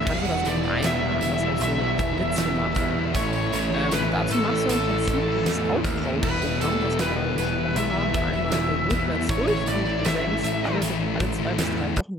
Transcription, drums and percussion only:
0.07 kick loud
0.07 crash loud
0.25 tambourine medium
0.45 closed hi-hat medium
0.45 tambourine medium
0.63 tambourine soft
0.83 snare loud
0.83 closed hi-hat medium
0.83 tambourine loud
1.21 closed hi-hat medium
1.21 tambourine medium
1.60 closed hi-hat medium
1.60 tambourine soft
1.98 kick medium
1.98 closed hi-hat medium
1.98 tambourine soft
2.18 tambourine soft
2.36 snare loud
2.36 closed hi-hat loud
2.36 tambourine medium
2.55 tambourine soft
2.75 kick medium
2.75 closed hi-hat medium
2.75 tambourine medium
3.14 kick loud
3.14 closed hi-hat medium
3.14 tambourine soft
3.33 tambourine medium
3.52 closed hi-hat medium
3.52 tambourine medium
3.72 tambourine soft
3.91 snare loud
3.91 closed hi-hat loud
3.91 tambourine loud
4.11 tambourine soft
4.31 closed hi-hat medium
4.31 tambourine medium
4.69 closed hi-hat loud
4.69 tambourine soft
4.89 tambourine soft
5.08 kick medium
5.08 closed hi-hat medium
5.08 tambourine soft
5.46 snare loud
5.46 closed hi-hat loud
5.46 tambourine medium
5.65 tambourine soft
5.84 kick medium
5.84 closed hi-hat medium
5.84 tambourine medium
6.04 tambourine soft
6.23 kick loud
6.23 crash medium
6.42 tambourine medium
6.61 closed hi-hat medium
6.61 tambourine medium
6.81 tambourine soft
6.99 snare loud
6.99 closed hi-hat medium
6.99 tambourine loud
7.38 closed hi-hat medium
7.38 tambourine medium
7.76 closed hi-hat medium
7.76 tambourine soft
8.14 kick medium
8.14 closed hi-hat medium
8.14 tambourine soft
8.33 tambourine soft
8.52 snare loud
8.52 closed hi-hat loud
8.52 tambourine loud
8.90 kick medium
8.90 closed hi-hat medium
8.90 tambourine medium
9.29 kick loud
9.29 closed hi-hat loud
9.48 tambourine medium
9.66 closed hi-hat medium
9.66 tambourine medium
9.86 tambourine soft
10.05 snare loud
10.05 closed hi-hat loud
10.05 tambourine medium
10.43 closed hi-hat medium
10.43 tambourine medium
10.64 snare soft
10.81 closed hi-hat loud
10.81 tambourine soft
11.20 kick medium
11.20 closed hi-hat medium
11.20 tambourine soft
11.39 tambourine soft
11.59 snare loud
11.59 closed hi-hat loud
11.59 tambourine medium
11.77 tambourine soft
11.96 kick medium
11.96 closed hi-hat medium
11.96 tambourine medium

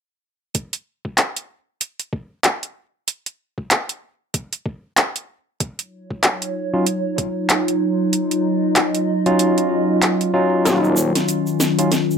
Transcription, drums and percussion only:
0.55 kick loud
0.55 closed hi-hat medium
0.73 closed hi-hat soft
1.05 kick medium
1.18 clap loud
1.18 closed hi-hat medium
1.36 closed hi-hat soft
1.81 closed hi-hat medium
2.00 closed hi-hat soft
2.13 kick loud
2.44 clap loud
2.44 closed hi-hat medium
2.63 closed hi-hat soft
3.08 closed hi-hat medium
3.26 closed hi-hat soft
3.58 kick medium
3.71 clap loud
3.71 closed hi-hat medium
3.89 closed hi-hat soft
4.34 kick loud
4.34 closed hi-hat medium
4.53 closed hi-hat medium
4.66 kick loud
4.97 clap loud
4.97 closed hi-hat medium
5.16 closed hi-hat soft
5.60 kick loud
5.60 closed hi-hat medium
5.79 closed hi-hat soft
6.11 kick medium
6.23 clap loud
6.23 closed hi-hat medium
6.42 closed hi-hat soft
6.86 closed hi-hat medium
7.18 kick loud
7.18 closed hi-hat medium
7.50 clap loud
7.50 closed hi-hat medium
7.68 closed hi-hat soft
8.13 closed hi-hat medium
8.31 closed hi-hat soft
8.76 clap loud
8.76 closed hi-hat medium
8.95 closed hi-hat soft
9.26 closed hi-hat soft
9.39 closed hi-hat medium
9.58 closed hi-hat soft
10.02 clap loud
10.02 closed hi-hat medium
10.21 closed hi-hat soft
10.66 snare soft
10.66 closed hi-hat soft
10.66 shaker medium
10.84 shaker soft
10.97 shaker medium
11.15 snare soft
11.15 closed hi-hat medium
11.15 shaker soft
11.29 closed hi-hat medium
11.29 shaker soft
11.47 shaker soft
11.60 snare soft
11.60 shaker medium
11.79 closed hi-hat medium
11.79 shaker soft
11.92 snare medium
11.92 closed hi-hat medium
11.92 shaker soft
12.11 shaker soft

